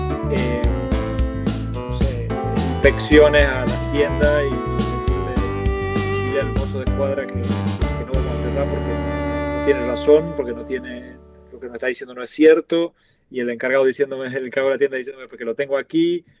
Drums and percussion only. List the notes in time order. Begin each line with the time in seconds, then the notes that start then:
0.09 closed hi-hat
0.36 snare, closed hi-hat
0.64 kick, closed hi-hat
0.92 kick, snare, closed hi-hat
1.19 kick, closed hi-hat
1.47 snare, closed hi-hat
1.60 closed hi-hat
1.74 closed hi-hat
2.01 kick, snare, closed hi-hat
2.30 closed hi-hat
2.57 snare, closed hi-hat
2.83 kick, closed hi-hat
3.12 kick, snare, closed hi-hat
3.39 kick, closed hi-hat
3.54 closed hi-hat
3.67 snare, closed hi-hat
3.81 snare, closed hi-hat
3.95 closed hi-hat
4.22 kick, snare, closed hi-hat
4.51 closed hi-hat
4.79 snare, closed hi-hat
5.07 kick, closed hi-hat
5.36 kick, snare, closed hi-hat
5.66 kick, closed hi-hat
5.82 closed hi-hat
5.96 snare, closed hi-hat
6.11 snare
6.26 closed hi-hat
6.56 kick, snare, closed hi-hat
6.87 kick, closed hi-hat
7.49 snare
7.66 snare
7.81 kick, snare
8.14 kick, crash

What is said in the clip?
eh, no sé, inspecciones a las tiendas y, decirle, dile al mozo de escuadra que, que no vamos a cerrar porque no, no, no, tiene razón, porque no tiene, lo que nos está diciendo no es cierto, y el encargado diciéndome, el encargado de la tienda diciéndome, porque lo tengo aquí,